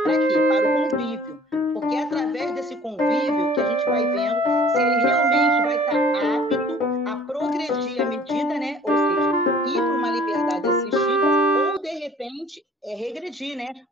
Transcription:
0.05 D#4 C5
0.34 D#4
0.64 D4
0.93 C4
1.52 D#4
1.82 D4
2.11 D#4
2.40 F4
2.99 D4 C5
3.28 D4 D5
3.57 C4 D5
3.87 B3
4.17 E5
4.45 D4
4.74 B3 F5
5.04 C4
5.33 D4
5.64 D5
5.91 D4 C5
6.21 D4 A4
6.51 C4
6.80 B3
7.40 D4
7.69 B3
7.99 C4
8.29 D4
8.87 D4 G4
9.17 D4
9.33 F4
9.46 C4
9.75 A#3 E4
10.34 D4
10.64 A#3 F4
10.93 C4 G4
11.22 D4

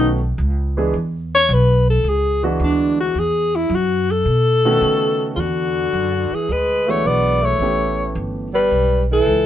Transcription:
Already playing: B1 D#3 A3 B3 C#4 F#4
0.38 C#2
0.77 E3 G#3 B3 D4 G#4
0.94 E2
1.35 C#5
1.49 B1
1.54 B4
1.90 A4
2.04 C#2
2.09 G#4
2.43 E3 G#3 B3 D4 F#4
2.60 D2
2.64 D4
3.01 F#4
3.15 E2
3.19 G#4
3.56 E4
3.70 F#2
3.75 F#4
4.11 A4
4.25 B2
4.65 D#3 A3 B3 C#4 F#4
4.82 C#3
5.35 E2 C#3 D3 F4
5.40 F#4
5.93 F#2
6.31 E3, muted upright bass stroke
6.35 G#4
6.49 D2 G#3 B4
6.87 E3 G#3 A3 B3 D4 F#4 C#5
7.04 B1 B3 D5
7.42 A3 C#5
7.59 A1 E3 A3 B3 C#4 G4
8.15 G1
8.53 G3 B4
8.71 B1
9.11 E3 A4
9.26 C#2

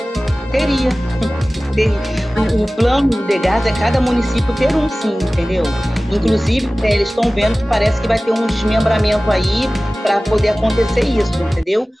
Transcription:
Already playing: G#3 A#3 C5
0.15 A#1 G#3, closed hi-hat, tambourine
0.28 C#4 G#4 A#4 C5, kick, closed hi-hat, tambourine
0.59 C#4 G#4 A#4 C5, tambourine
0.78 A#1, closed hi-hat, tambourine
0.91 snare, closed hi-hat, tambourine
1.10 tambourine
1.23 D#2 C#4, tambourine
1.41 kick, closed hi-hat
1.43 closed hi-hat
1.50 closed hi-hat
1.54 C#2, closed hi-hat, tambourine
1.60 closed hi-hat
1.65 closed hi-hat
1.73 tambourine
1.86 A#1 C#4 D#4 G#4 A#4 C5, kick
2.05 closed hi-hat, tambourine
2.17 snare, closed hi-hat, tambourine
2.36 A#1 C#4 G#4 A#4 C5, tambourine
2.43 tambourine
2.49 D#4, kick, tambourine
2.58 tambourine
2.68 D#4, closed hi-hat, tambourine
2.80 A#1 C#4 G#4 A#4 C5, kick, closed hi-hat, tambourine
2.99 tambourine
3.12 C#4 G#4 A#4 C5, tambourine
3.31 closed hi-hat, tambourine
3.43 A#1, snare, closed hi-hat, tambourine
3.62 tambourine
3.75 D#2, tambourine
3.94 kick, closed hi-hat, tambourine
4.07 A#1, closed hi-hat, tambourine
4.25 tambourine
4.28 tambourine
4.34 tambourine
4.38 A#1 C#4 G#4 A#4 C5, kick, snare, tambourine
4.57 G#1, closed hi-hat, tambourine
4.70 snare, closed hi-hat, tambourine
4.88 C#4 G#4 A#4 C5, tambourine
5.01 A#3, tambourine
5.20 A#1 G#3, closed hi-hat
5.27 tambourine
5.33 C#4 G#4 A#4 C5, kick, closed hi-hat, tambourine
5.64 C#4 G#4 A#4 C5, tambourine
5.83 A#1, closed hi-hat, tambourine
5.96 snare, closed hi-hat, tambourine
6.15 tambourine
6.28 D#2 C#4, tambourine
6.47 kick, closed hi-hat, tambourine
6.59 A#1, closed hi-hat, tambourine
6.78 snare, tambourine
6.91 A#3 C#4 G#4 A#4 C5, kick, tambourine
7.10 closed hi-hat, tambourine
7.23 G#1, snare, closed hi-hat, tambourine
7.41 A#1 C#4 G#4 A#4 C5, tambourine
7.54 C#4, kick, tambourine
7.73 snare, closed hi-hat, tambourine
7.86 A#1 C#4 F4 G#4 A#4 C5, kick, closed hi-hat, tambourine
8.04 tambourine
8.17 C#4 G#4 A#4 C5, tambourine
8.36 closed hi-hat, tambourine
8.49 A#1, snare, closed hi-hat, tambourine
8.68 tambourine
8.80 D#2, tambourine
8.99 kick, closed hi-hat, tambourine
9.12 A#1, closed hi-hat, tambourine
9.31 tambourine
9.44 A#1 C#4 G#4 A#4 C5, kick, snare, tambourine
9.62 G#1, closed hi-hat, tambourine
9.75 snare, closed hi-hat, tambourine
9.94 C#4 G#4 A#4 C5, tambourine
10.07 A#3, tambourine
10.25 A#1 G#3, closed hi-hat, tambourine
10.38 C#4 G#4 A#4 C5, kick, closed hi-hat, tambourine
10.57 tambourine
10.70 C#4 G#4 A#4 C5, tambourine
10.89 A#1, closed hi-hat, tambourine
10.95 tambourine
11.02 snare, closed hi-hat, tambourine
11.11 tambourine
11.20 closed hi-hat
11.33 D#2 C#4, tambourine
11.52 kick, snare, closed hi-hat, tambourine

